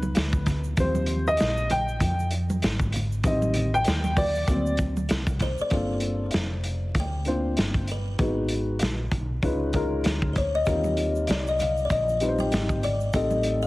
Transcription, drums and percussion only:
0.03 high conga, shaker
0.15 snare, closed hi-hat, shaker
0.33 kick, shaker
0.46 kick, snare, closed hi-hat, low conga, shaker
0.64 shaker
0.77 kick, closed hi-hat, shaker
0.95 high conga, shaker
1.06 closed hi-hat, shaker
1.27 shaker
1.37 snare, closed hi-hat, shaker
1.57 shaker
1.70 closed hi-hat, high conga, low conga, shaker
1.88 shaker
2.00 kick, closed hi-hat, shaker
2.19 shaker
2.31 closed hi-hat, shaker
2.50 high conga, shaker
2.62 snare, closed hi-hat, shaker
2.79 kick, shaker
2.92 closed hi-hat, low conga, shaker
3.12 shaker
3.24 kick, closed hi-hat, shaker
3.42 high conga, shaker
3.54 closed hi-hat, low conga, shaker
3.75 shaker
3.84 snare, closed hi-hat, shaker
4.04 high conga, shaker
4.17 kick, open hi-hat, high conga, low conga, shaker
4.35 shaker
4.47 kick, closed hi-hat, shaker
4.66 shaker
4.77 kick, closed hi-hat, shaker
4.97 high conga, shaker
5.09 snare, closed hi-hat, shaker
5.27 kick, closed hi-hat, shaker
5.40 kick, snare, closed hi-hat, low conga, shaker
5.58 shaker
5.70 kick, closed hi-hat
6.00 closed hi-hat
6.31 snare, closed hi-hat
6.64 closed hi-hat
6.95 kick, closed hi-hat
7.25 closed hi-hat
7.57 snare, closed hi-hat
7.74 kick, closed hi-hat
7.87 closed hi-hat
8.19 kick, closed hi-hat
8.48 closed hi-hat
8.79 snare, closed hi-hat
9.12 kick, closed hi-hat
9.43 kick, closed hi-hat
9.73 kick, closed hi-hat
10.04 snare, closed hi-hat
10.22 kick
10.36 kick, closed hi-hat
10.66 kick, closed hi-hat, shaker
10.84 high conga, shaker
10.97 closed hi-hat, shaker
11.16 shaker
11.27 snare, closed hi-hat, high conga, shaker
11.47 shaker
11.59 closed hi-hat, high conga, low conga, shaker
11.77 shaker
11.90 kick, closed hi-hat, shaker
12.08 shaker
12.20 closed hi-hat, shaker
12.39 high conga, shaker
12.52 snare, closed hi-hat, shaker
12.69 kick, shaker
12.83 closed hi-hat, low conga, shaker
13.00 shaker
13.13 kick, closed hi-hat, shaker
13.31 high conga, shaker
13.43 closed hi-hat, shaker
13.62 shaker

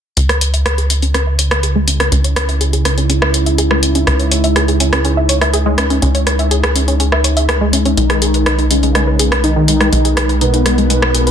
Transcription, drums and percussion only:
0.17 closed hi-hat
0.29 cross-stick, closed hi-hat
0.41 closed hi-hat
0.54 closed hi-hat
0.66 cross-stick, closed hi-hat
0.78 closed hi-hat
0.90 closed hi-hat
1.02 closed hi-hat
1.14 cross-stick, closed hi-hat
1.39 closed hi-hat
1.51 cross-stick, closed hi-hat
1.63 closed hi-hat
1.88 closed hi-hat
2.00 cross-stick, closed hi-hat
2.12 closed hi-hat
2.24 closed hi-hat
2.36 cross-stick, closed hi-hat
2.49 closed hi-hat
2.61 closed hi-hat
2.73 closed hi-hat
2.85 cross-stick, closed hi-hat
2.98 closed hi-hat
3.10 closed hi-hat
3.22 cross-stick
3.34 closed hi-hat
3.46 closed hi-hat
3.58 closed hi-hat
3.71 cross-stick
3.83 closed hi-hat
3.95 closed hi-hat
4.07 cross-stick, closed hi-hat
4.20 closed hi-hat
4.32 closed hi-hat
4.44 closed hi-hat
4.56 cross-stick, closed hi-hat
4.68 closed hi-hat
4.80 closed hi-hat
4.93 cross-stick, closed hi-hat
5.05 closed hi-hat
5.29 closed hi-hat
5.41 cross-stick, closed hi-hat
5.54 closed hi-hat
5.78 cross-stick, closed hi-hat
5.90 closed hi-hat
6.02 closed hi-hat
6.15 closed hi-hat
6.27 cross-stick, closed hi-hat
6.39 closed hi-hat
6.51 closed hi-hat
6.64 cross-stick, closed hi-hat
6.76 closed hi-hat
6.88 closed hi-hat
7.00 closed hi-hat
7.12 cross-stick
7.24 closed hi-hat
7.37 closed hi-hat
7.49 cross-stick, closed hi-hat
7.73 closed hi-hat
7.85 closed hi-hat
7.97 closed hi-hat
8.10 cross-stick, closed hi-hat
8.22 closed hi-hat
8.34 closed hi-hat
8.46 cross-stick, closed hi-hat
8.59 closed hi-hat
8.71 closed hi-hat
8.83 closed hi-hat
8.95 cross-stick, closed hi-hat
9.19 closed hi-hat
9.32 cross-stick, closed hi-hat
9.44 closed hi-hat
9.68 closed hi-hat
9.81 cross-stick, closed hi-hat
9.93 closed hi-hat
10.05 closed hi-hat
10.17 cross-stick, closed hi-hat
10.29 closed hi-hat
10.41 closed hi-hat
10.54 closed hi-hat
10.66 cross-stick, closed hi-hat
10.78 closed hi-hat
10.90 closed hi-hat
11.02 cross-stick
11.15 closed hi-hat
11.27 closed hi-hat

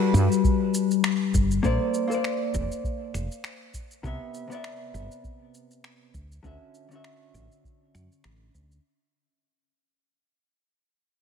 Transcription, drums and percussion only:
0.15 shaker
0.32 shaker
0.44 kick, shaker
0.74 shaker
0.91 shaker
1.04 finger snap, shaker
1.34 kick, shaker
1.51 shaker
1.64 kick, shaker
1.94 shaker
2.11 shaker
2.24 finger snap, shaker
2.54 kick, shaker
2.72 shaker
2.84 kick, shaker
3.14 finger snap, shaker
3.32 shaker
3.44 finger snap, shaker
3.74 kick, shaker
3.91 shaker
4.04 kick, shaker
4.34 shaker
4.51 shaker
4.64 finger snap, shaker
4.95 shaker
5.12 shaker
5.24 kick, shaker
5.54 shaker
5.71 shaker
5.84 finger snap, shaker
6.14 kick, shaker
6.32 shaker
6.44 kick, shaker
6.75 shaker
6.91 shaker
7.04 finger snap, shaker
7.34 kick, shaker
7.52 shaker
7.64 kick, shaker
7.95 finger snap, shaker
8.12 shaker
8.24 finger snap, shaker
8.54 kick, shaker
8.72 shaker

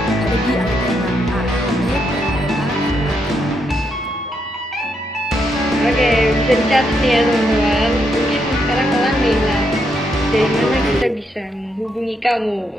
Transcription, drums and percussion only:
0.07 snare, crash
0.27 kick
0.48 crash
0.68 kick
0.88 snare, crash
1.27 kick, crash
1.48 kick
1.68 snare, crash
1.89 kick
2.08 crash
2.28 kick
2.49 snare, crash
2.90 kick, crash
3.10 kick
3.29 snare, crash
3.70 kick, crash
5.31 kick, crash
5.52 crash
5.72 snare, crash
5.92 kick, crash
6.12 kick, crash
6.32 kick, crash
6.51 snare, crash
6.72 crash
6.92 kick, crash
7.12 crash
7.32 snare, crash
7.52 kick, crash
7.72 kick, crash
7.93 kick, crash
8.13 snare, crash
8.33 crash
8.52 kick, crash
8.72 crash
8.92 snare, crash
9.12 kick, crash
9.32 kick, crash
9.52 kick, crash
9.72 snare, crash
9.93 crash
10.13 kick, crash
10.33 crash
10.54 snare, crash
10.74 kick, crash
10.94 kick, snare

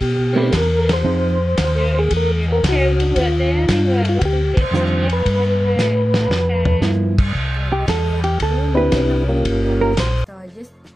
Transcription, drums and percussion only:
0.00 kick, ride
0.53 kick, snare, hi-hat pedal, ride
0.89 snare, ride
1.58 kick, snare, hi-hat pedal, ride
2.11 kick, ride
2.64 kick, snare, hi-hat pedal, ride
3.00 ride
3.16 kick, ride
3.69 kick, snare, hi-hat pedal, ride
4.05 ride
4.21 kick, ride
4.57 kick, crash
4.74 hi-hat pedal
5.10 ride
5.26 kick, ride
5.79 snare, hi-hat pedal
6.14 snare
6.31 snare
6.65 floor tom
6.82 snare, hi-hat pedal
7.18 kick, crash
7.35 kick
7.88 kick, snare, hi-hat pedal, ride
8.24 ride
8.40 kick, ride
8.92 kick, snare, hi-hat pedal, ride
9.45 kick, ride
9.97 kick, snare, hi-hat pedal, ride

